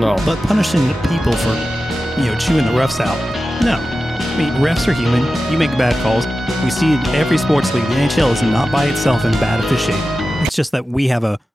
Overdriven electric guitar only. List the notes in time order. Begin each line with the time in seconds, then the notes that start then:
1.33 D#2 A#2 D#3
1.62 D#2 A#2
1.90 D#2 A#2
2.19 D#2 A#2
2.47 D#2 A#2 D#3
2.77 D#2 A#2
3.05 D#2 A#2
3.35 D#2 A#2 D#3
3.63 D#2 A#2
3.92 D#2 A#2
4.19 D#2 A#2 D#3
4.48 D#2 A#2
4.76 D#2 A#2
5.05 D#2 A#2 D#3
5.34 D#2 A#2
5.62 D#2 A#2
5.91 B2 F#3 B3
6.20 B2 F#3
6.48 B2 F#3
6.76 B2 F#3
7.04 B2 F#3 B3
7.33 B2 F#3
7.62 B2 F#3
7.90 B2 F#3 B3
8.18 G#2 D#3 G#3
8.48 G#2 D#3
8.76 G#2 D#3 G#3
9.05 G#2 D#3
9.33 G#2 D#3
9.61 G#2 D#3 G#3
9.91 G#2 D#3
10.19 G#2 D#3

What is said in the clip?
know. But punishing people for, you know, chewing the refs out. No. I mean, refs are human. You make bad calls. We see in every sports league, the NHL is not by itself in bad officiate. It's just that we have a